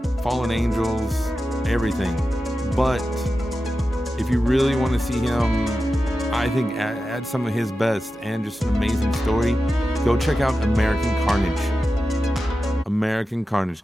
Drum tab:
SH |xxxxxxxxxxxxxxxx|xxxxxxxxxxxxxxxx|xxxxxxxxxxxxxxxx|----------------|
CP |----------------|----------------|----------------|----------------|
BD |o---o---o---o---|o---o---o---o---|o---o---o---o---|----------------|

SH |x-x-x-x-x-x-x-x-|x-x-x-x-x-x-x-x-|
CP |----x-------x---|----x-------x---|
BD |o---o---o---o---|o---o---o---o---|